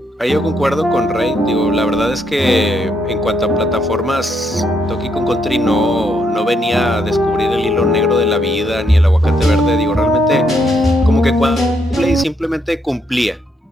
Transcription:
0.28 grand piano F2 F3 G#3 D#4 G4
0.81 trombone F4
1.18 trombone D#4
1.33 grand piano A#2 F3 G#3 C4 D4
1.37 trombone D4, grand piano G4
2.37 grand piano F2 F3
2.43 grand piano G#3 D#4, trombone C4
2.48 grand piano G4
2.80 trombone G#3
3.49 grand piano E2 E3 G#3 D4 F#4
4.03 grand piano G#4
4.29 grand piano B4
4.52 grand piano F2 F3
4.57 grand piano G#3 D#4
4.63 grand piano G4
5.13 trombone F4
5.49 trombone D4
5.65 grand piano A#2 F3 G#3 C4 D4 G4
6.04 trombone F4
6.70 grand piano F2 F3 G#3 D#4, trombone F4
6.75 grand piano G4
7.10 trombone G4
7.63 trombone G#4
7.76 grand piano E2 E3
7.80 grand piano G#3 D4
7.86 grand piano F#4
8.34 grand piano B4
8.61 grand piano G#4
8.88 upright bass D#2, brush sweep, kick
9.23 grand piano D#3 A#3 D4 G4
9.41 upright bass E2, trombone D4, snare, hi-hat pedal
9.94 upright bass A#2, trombone D#4, brush sweep, kick
10.31 grand piano D#3 A#3 D4 F4
10.48 trombone C4, snare, hi-hat pedal
10.66 upright bass G2, snare
10.83 upright bass E2, snare
11.02 upright bass D#2, trombone A#3, brush sweep, kick
11.56 trombone B3, snare, hi-hat pedal
11.92 upright bass A#2, trombone C#4, snare
12.09 upright bass A#1, brush sweep, kick

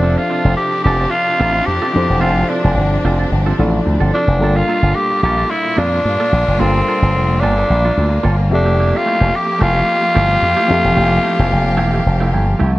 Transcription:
Already playing: slap bass F1, string section C3 F3 D4, reed electric piano F3 D4 A4 C5 E5, tenor saxophone D4
0.02 clean electric guitar C4 F4 A4
0.18 tenor saxophone F4
0.30 clean electric guitar C4 F4 A4
0.45 slap bass F1, clean electric guitar C4 F4 A4
0.57 tenor saxophone G4, muted clean electric guitar stroke
0.73 muted clean electric guitar stroke
0.84 slap bass F1, clean electric guitar C4 F4 A4, tenor saxophone G4
1.00 clean electric guitar C4 F4 A4
1.11 tenor saxophone F4, muted clean electric guitar stroke
1.28 muted clean electric guitar stroke
1.39 slap bass A1, clean electric guitar C4 F4 A4
1.55 muted clean electric guitar stroke
1.66 slap bass F2, tenor saxophone G4, muted clean electric guitar stroke
1.82 clean electric guitar C4 F4 A4
1.94 slap bass F2, reed electric piano F3 D4 E4 A4 C5, muted clean electric guitar stroke
2.09 slap bass E1, muted clean electric guitar stroke
2.21 slap bass F1, clean electric guitar C4 F4 A4, tenor saxophone F4
2.49 clean electric guitar C4 F4 A4, tenor saxophone D4
2.63 slap bass F1, clean electric guitar C4 F4 A4
2.77 slap bass G1, muted clean electric guitar stroke
2.91 muted clean electric guitar stroke
3.04 slap bass F1, clean electric guitar C4 F4 A4
3.19 clean electric guitar C4 F4 A4
3.32 slap bass G1
3.46 clean electric guitar C4 F4 A4
3.58 slap bass A1, reed electric piano F3 D4 E4 A4 D5, clean electric guitar C4 F4 A4
3.72 muted clean electric guitar stroke
3.86 slap bass D2, muted clean electric guitar stroke
4.00 slap bass G1, clean electric guitar C4 F4 A4
4.14 clean electric guitar C4 F4 A4, tenor saxophone D4
4.28 slap bass F1, muted clean electric guitar stroke
4.39 slap bass G1, string section A#2 A#3 F4, reed electric piano G3 D4 F4 A4 A#4, clean electric guitar A#3
4.43 clean electric guitar F4 A4
4.56 tenor saxophone F4
4.68 clean electric guitar A#3 F4 A4
4.82 slap bass G1, clean electric guitar A#3 F4 A4
4.95 tenor saxophone G4, muted clean electric guitar stroke
5.11 muted clean electric guitar stroke
5.23 slap bass A#1, clean electric guitar A#3 F4 A4, tenor saxophone G4
5.37 clean electric guitar A#3 F4 A4
5.50 tenor saxophone E4, muted clean electric guitar stroke
5.65 muted clean electric guitar stroke
5.76 slap bass F2, clean electric guitar A#3 F4 A4, tenor saxophone D4
5.91 muted clean electric guitar stroke
6.04 slap bass G2, muted clean electric guitar stroke
6.20 clean electric guitar A#3 F4 A4
6.32 slap bass A#1
6.48 slap bass F#1, muted clean electric guitar stroke
6.59 slap bass G1, reed electric piano G3 D4 F4 A4 A#4, clean electric guitar A#3 F4 A4, tenor saxophone C4
6.87 clean electric guitar A#3 F4 A4
7.02 slap bass G1, clean electric guitar A#3 F4 A4
7.15 slap bass F1, muted clean electric guitar stroke
7.30 muted clean electric guitar stroke
7.41 slap bass G1, clean electric guitar A#3 F4 A4, tenor saxophone D4
7.57 clean electric guitar A#3 F4 A4
7.70 slap bass A#1, muted clean electric guitar stroke
7.85 clean electric guitar A#3 F4 A4
7.97 slap bass D2, clean electric guitar A#3 F4 A4
8.12 muted clean electric guitar stroke
8.23 slap bass G1, clean electric guitar A#3 F4 A4
8.37 muted clean electric guitar stroke
8.50 slap bass F1, reed electric piano F3 C4 G4 A4 E5, string section F3 G4, muted clean electric guitar stroke
8.54 tenor saxophone D4
8.66 clean electric guitar A3 E4 G4
8.79 clean electric guitar A3 E4 G4
8.97 tenor saxophone F4
9.06 clean electric guitar A3 E4 G4
9.20 slap bass F1, clean electric guitar A3 E4 G4
9.33 tenor saxophone G4, muted clean electric guitar stroke
9.47 muted clean electric guitar stroke
9.59 slap bass F1, clean electric guitar A3 E4 G4, tenor saxophone F4
9.73 clean electric guitar A3 E4 G4
9.86 muted clean electric guitar stroke
10.01 muted clean electric guitar stroke
10.15 slap bass G1, clean electric guitar A3 E4 G4
10.30 muted clean electric guitar stroke
10.42 slap bass F2, muted clean electric guitar stroke
10.57 clean electric guitar A3 E4 G4
10.68 slap bass F2, reed electric piano F3 C4 G4 A4 E5
10.84 slap bass E1, muted clean electric guitar stroke
10.96 slap bass F1, clean electric guitar A3 E4 G4
11.23 clean electric guitar A3 E4 G4
11.37 slap bass F1, clean electric guitar A3 E4 G4
11.51 slap bass F1, muted clean electric guitar stroke
11.65 muted clean electric guitar stroke
11.77 slap bass E1, clean electric guitar A3 E4 G4
11.93 clean electric guitar A3 E4 G4
12.05 slap bass F1, muted clean electric guitar stroke
12.20 clean electric guitar A3 E4 G4
12.33 slap bass G1, clean electric guitar A3 E4 G4
12.47 muted clean electric guitar stroke
12.59 slap bass C2, clean electric guitar A3 E4 G4
12.74 muted clean electric guitar stroke

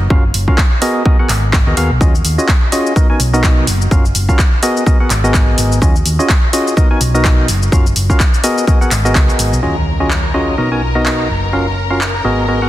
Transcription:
0.10 synth stab C#4 F4 F#4 A#4 F5, kick
0.34 fingered electric bass F#1, open hi-hat
0.48 synth stab C#4 F4 F#4 A#4 F5, kick
0.58 kick, clap
0.82 synth stab B3 F#4 G#4 A#4 D#5, open hi-hat
1.06 synth stab B3 F#4 G#4 A#4 D#5, kick
1.19 synth stab B3 F#4 G#4 A#4 F#5
1.29 fingered electric bass G#1, clap, open hi-hat
1.53 kick, clap
1.67 fingered electric bass D#2, synth stab B3 F#4 G#4 A#4 D#5
1.77 fingered electric bass D#2, synth stab B3 F#4 G#4 A#4 F5, open hi-hat
1.91 fingered electric bass B1
2.01 synth stab C#4 F4 F#4 G#4 D#5, kick, shaker
2.15 shaker
2.25 fingered electric bass D#2, open hi-hat, shaker
2.38 synth stab C#4 F4 F#4 G#4 D#5, shaker
2.48 kick, clap, shaker
2.72 synth stab C#4 F4 F#4 G#4 D#5, open hi-hat, shaker
2.86 shaker
2.96 synth stab B3 D#4 F#4 A#4 D#5, kick, shaker
3.10 synth stab B3 D#4 F#4 A#4 G#5
3.20 fingered electric bass B1, open hi-hat, shaker
3.34 synth stab B3 D#4 F#4 A#4 D#5, shaker
3.44 kick, clap, shaker
3.67 fingered electric bass F#1, open hi-hat, shaker
3.81 shaker
3.91 fingered electric bass F#1, synth stab C#4 F4 F#4 A#4 F5, kick, shaker
4.05 shaker
4.15 fingered electric bass F#1, open hi-hat, shaker
4.29 synth stab C#4 F4 F#4 A#4 F5, kick, shaker
4.39 kick, clap, shaker
4.63 synth stab B3 F#4 G#4 A#4 D#5, open hi-hat, shaker
4.77 shaker
4.86 synth stab B3 F#4 G#4 A#4 D#5, kick, shaker
5.00 synth stab B3 F#4 G#4 A#4 F#5
5.10 fingered electric bass G#1, clap, open hi-hat, shaker
5.24 synth stab B3 F#4 G#4 A#4 D#5, shaker
5.34 kick, clap, shaker
5.58 fingered electric bass G#1, open hi-hat, shaker
5.72 shaker
5.82 fingered electric bass D#2, synth stab C#4 F4 F#4 G#4 D#5, kick, shaker
5.96 shaker
6.06 fingered electric bass D#2, open hi-hat, shaker
6.19 synth stab C#4 F4 F#4 G#4 D#5, shaker
6.29 kick, clap, shaker
6.53 synth stab C#4 F4 F#4 G#4 D#5, open hi-hat, shaker
6.67 shaker
6.77 synth stab B3 D#4 F#4 A#4 D#5, kick, shaker
6.91 synth stab B3 D#4 F#4 A#4 G#5
7.01 fingered electric bass B1, open hi-hat, shaker
7.15 synth stab B3 D#4 F#4 A#4 D#5, shaker
7.25 kick, clap, shaker
7.48 fingered electric bass F#1, open hi-hat, shaker
7.63 shaker
7.72 synth stab C#4 F4 F#4 A#4 F5, kick, shaker
7.86 shaker
7.96 fingered electric bass F#1, open hi-hat, shaker
8.10 synth stab C#4 F4 F#4 A#4 F5, kick, shaker
8.20 kick, clap, shaker
8.34 shaker
8.44 synth stab B3 F#4 G#4 A#4 D#5, open hi-hat, shaker
8.58 shaker
8.67 synth stab B3 F#4 G#4 A#4 D#5, kick, shaker
8.81 synth stab B3 F#4 G#4 A#4 F#5, shaker
8.91 fingered electric bass G#1, clap, open hi-hat, shaker
9.05 synth stab B3 F#4 G#4 A#4 D#5, shaker
9.15 fingered electric bass C#2, kick, clap, shaker
9.29 shaker
9.39 fingered electric bass G#1, open hi-hat, shaker
9.53 fingered electric bass B1, shaker
9.63 synth stab C#4 F4 F#4 G#4 D#5, string section A#4 A#5, impact
10.00 synth stab C#4 F4 F#4 G#4 D#5
10.11 clap
10.34 synth stab C#4 F4 F#4 G#4 D#5
10.58 fingered electric bass B1, synth stab B3 D#4 F#4 A#4 D#5
10.72 synth stab B3 D#4 F#4 A#4 G#5
10.95 synth stab B3 D#4 F#4 A#4 D#5
11.06 clap
11.29 fingered electric bass F#1
11.53 synth stab C#4 F4 F#4 A#4 F5
11.90 synth stab C#4 F4 F#4 A#4 F5
12.01 clap
12.25 fingered electric bass G#1, synth stab B3 F#4 G#4 A#4 D#5
12.48 synth stab B3 F#4 G#4 A#4 D#5
12.62 synth stab B3 F#4 G#4 A#4 F#5

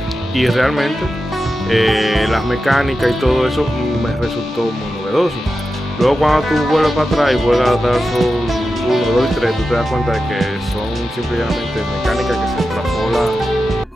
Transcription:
Already playing: sitar E4, transistor combo organ A4 C5 E5 B5
0.06 distorted electric guitar E3 A3, floor tom
0.20 picked electric bass F#2, distorted electric guitar A2 E3 A3
0.34 distorted electric guitar E3 A3
0.48 distorted electric guitar A2 E3 A3, sitar D4, snare, mid tom
0.62 distorted electric guitar E3 A3, floor tom
0.77 sitar E4
0.89 distorted electric guitar E3 A3
1.03 picked electric bass G1, distorted electric guitar G2 D3 G3, transistor combo organ G3 D5, kick, floor tom
1.30 distorted electric guitar G2 D3 G3, sitar F#4
1.46 floor tom, mid tom
1.59 distorted electric guitar G2 D3 G3, picked electric bass G2
1.73 distorted electric guitar D3 G3, mid tom
1.87 sitar G4, muted distorted electric guitar stroke, floor tom, mid tom
2.00 distorted electric guitar D3 G3
2.15 picked electric bass D2, sitar F#4, kick
2.28 distorted electric guitar D3 G3, floor tom
2.42 picked electric bass B1, distorted electric guitar G2 D3 G3
2.56 distorted electric guitar D3 G3
2.70 picked electric bass E1, distorted electric guitar G2 D3 G3, snare, mid tom
2.84 distorted electric guitar D3 G3, floor tom
2.98 picked electric bass G1, sitar E4
3.11 distorted electric guitar D3 G3
3.25 picked electric bass D2, distorted electric guitar D3 A3 D4, sitar D4, transistor combo organ A5 D6, kick, floor tom
3.53 distorted electric guitar D3 A3 D4
3.67 picked electric bass D2, floor tom, mid tom
3.80 distorted electric guitar D3 A3 D4
3.94 distorted electric guitar A3 D4, mid tom
4.08 muted distorted electric guitar stroke, floor tom, mid tom
4.22 distorted electric guitar A3 D4
4.49 distorted electric guitar A3 D4
4.62 distorted electric guitar D3 A3 D4
4.76 distorted electric guitar A3 D4
4.89 distorted electric guitar D3 A3 D4
5.04 distorted electric guitar A3 D4
5.32 distorted electric guitar A3 D4
5.46 picked electric bass G1, distorted electric guitar G3, transistor combo organ G4 D5 F#5 B5, kick, crash
5.74 distorted electric guitar B3, closed hi-hat
6.01 picked electric bass B1, distorted electric guitar D4, snare, closed hi-hat
6.28 distorted electric guitar G3, sitar A3, kick, closed hi-hat
6.42 picked electric bass F#1, sitar B3
6.56 distorted electric guitar B3, closed hi-hat
6.69 sitar C4
6.83 picked electric bass G1, sitar D4, distorted electric guitar D4, closed hi-hat
6.98 snare
7.11 distorted electric guitar B3, sitar E4, kick, snare, closed hi-hat
7.25 picked electric bass G1, sitar D4
7.38 picked electric bass A1, distorted electric guitar A2, transistor combo organ A4 C5 E5, kick, closed hi-hat
7.52 sitar E4
7.65 distorted electric guitar A2, sitar G4, closed hi-hat
7.93 distorted electric guitar C4, sitar F#4, closed hi-hat
8.07 snare
8.21 picked electric bass C2, distorted electric guitar E4, snare, closed hi-hat
8.48 distorted electric guitar A3, sitar E4, kick, closed hi-hat
8.62 picked electric bass F#1
8.75 distorted electric guitar C4, closed hi-hat
8.90 sitar D4
9.03 picked electric bass A1, distorted electric guitar E4, closed hi-hat
9.17 sitar E4
9.30 sitar B3, distorted electric guitar C4, kick, snare, closed hi-hat
9.44 picked electric bass A2, sitar C4
9.57 picked electric bass D2, distorted electric guitar D3, transistor combo organ D5 G5 A5, kick, closed hi-hat
9.85 distorted electric guitar D3, closed hi-hat
10.13 distorted electric guitar C4, closed hi-hat
10.40 picked electric bass G2, distorted electric guitar G4, snare, closed hi-hat
10.67 distorted electric guitar G3, kick, closed hi-hat
10.82 picked electric bass C2
10.95 distorted electric guitar C4, closed hi-hat
11.23 picked electric bass D2, distorted electric guitar G4, closed hi-hat
11.50 distorted electric guitar C4, sitar D4, kick, snare, closed hi-hat
11.63 picked electric bass D2
11.77 distorted electric guitar G4, closed hi-hat
12.04 picked electric bass C2, distorted electric guitar C3, sitar G4, transistor combo organ B4 E5 G5, kick, closed hi-hat
12.32 distorted electric guitar G3, closed hi-hat
12.46 sitar F#4
12.58 picked electric bass E2, distorted electric guitar B3, sitar A4, snare, closed hi-hat
12.70 sitar B4
12.85 distorted electric guitar C3, sitar C5, kick, closed hi-hat
13.00 picked electric bass B1
13.13 distorted electric guitar G3, sitar A4, closed hi-hat
13.40 picked electric bass C2, distorted electric guitar B3, sitar G4, closed hi-hat
13.69 picked electric bass A1, distorted electric guitar G3, kick, snare

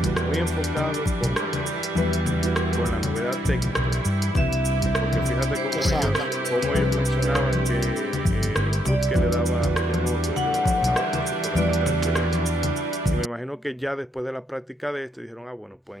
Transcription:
Already playing: fretless electric bass E2, string section E3 G3 D4
0.01 nylon-string guitar G3 D4 E4, kick, closed hi-hat, low conga, cabasa
0.05 nylon-string guitar F#4 B4
0.16 cross-stick, cabasa
0.33 closed hi-hat, high conga
0.47 cabasa
0.64 closed hi-hat, cabasa
0.77 low conga, cabasa
0.94 closed hi-hat, cabasa
1.06 kick, high conga, cabasa
1.22 fretless electric bass B1, closed hi-hat, low conga, cabasa
1.36 cross-stick, cabasa
1.53 closed hi-hat, low conga, cabasa
1.66 cabasa
1.83 closed hi-hat, cabasa
1.95 fretless electric bass E2, nylon-string guitar G3 D4 E4 F#4 B4, string section E4, high conga, cabasa
2.13 closed hi-hat, cabasa
2.26 low conga, cabasa
2.41 nylon-string guitar G3 D4 E4, closed hi-hat, cabasa
2.45 nylon-string guitar F#4 B4
2.56 cross-stick, cabasa
2.73 closed hi-hat, high conga, cabasa
2.86 kick, cabasa
3.03 closed hi-hat, low conga, cabasa
3.16 cabasa
3.33 closed hi-hat, cabasa
3.45 fretless electric bass B1, kick, high conga, cabasa
3.62 closed hi-hat, low conga, cabasa
3.75 fretless electric bass B1, cross-stick, low conga, cabasa
3.92 closed hi-hat, cabasa
4.05 fretless electric bass G2, cabasa
4.22 closed hi-hat, cabasa
4.34 fretless electric bass C2, string section C3 G4, nylon-string guitar G3 C4 D4 E4 B4, vibraphone E5, kick, high conga, low conga, cabasa
4.53 closed hi-hat
4.65 cabasa
4.81 nylon-string guitar G3 C4 D4, kick, closed hi-hat, cabasa
4.85 nylon-string guitar E4 C5
4.95 cross-stick, cabasa
5.13 closed hi-hat, high conga, low conga
5.26 cabasa
5.42 closed hi-hat, cabasa
5.55 vibraphone C5, cabasa
5.72 closed hi-hat, cabasa
5.85 kick, high conga, low conga, cabasa
6.02 fretless electric bass G1, closed hi-hat, low conga, cabasa
6.15 cross-stick, cabasa
6.32 closed hi-hat, cabasa
6.45 vibraphone B4, cabasa
6.62 closed hi-hat, low conga, cabasa
6.74 fretless electric bass C2, nylon-string guitar G3 C4 D4 E4 B4, high conga, cabasa
6.92 closed hi-hat
7.05 cabasa
7.19 nylon-string guitar G3 C4 D4, closed hi-hat, cabasa
7.23 nylon-string guitar E4 B4
7.35 cross-stick, low conga, cabasa
7.53 closed hi-hat, high conga
7.66 cabasa
7.83 closed hi-hat, cabasa
7.96 cabasa
8.13 closed hi-hat, low conga, cabasa
8.25 fretless electric bass G1, kick, high conga, cabasa
8.42 closed hi-hat, low conga, cabasa
8.56 fretless electric bass G1, cross-stick, cabasa
8.73 closed hi-hat, cabasa
8.85 fretless electric bass C2, vibraphone D5, low conga, cabasa
9.03 closed hi-hat, cabasa
9.14 fretless electric bass E2, string section E3 G3 D4, nylon-string guitar G3 D4 E4 F#4 B4, kick, high conga, cabasa
9.32 closed hi-hat
9.46 cabasa
9.60 nylon-string guitar G3 D4 E4 F#4, kick, closed hi-hat, low conga, cabasa
9.66 nylon-string guitar B4
9.76 cross-stick, cabasa
9.94 closed hi-hat, high conga
10.07 cabasa
10.24 closed hi-hat, cabasa
10.36 vibraphone F#5, low conga, cabasa
10.54 closed hi-hat, cabasa
10.66 kick, high conga, cabasa
10.82 fretless electric bass B1, closed hi-hat, low conga, cabasa
10.96 vibraphone E5, cross-stick, cabasa
11.13 closed hi-hat, low conga, cabasa
11.27 cabasa
11.44 closed hi-hat, cabasa
11.55 fretless electric bass E2, nylon-string guitar G3 D4 E4 F#4 B4, vibraphone D5, high conga, cabasa
11.73 closed hi-hat
11.86 low conga, cabasa
12.01 nylon-string guitar G3 D4 E4, closed hi-hat, cabasa
12.05 nylon-string guitar F#4 B4
12.15 cross-stick, cabasa
12.33 closed hi-hat, high conga, cabasa
12.46 cabasa
12.63 closed hi-hat, low conga, cabasa
12.76 cabasa
12.93 closed hi-hat, cabasa
13.06 fretless electric bass D2, kick, high conga, cabasa

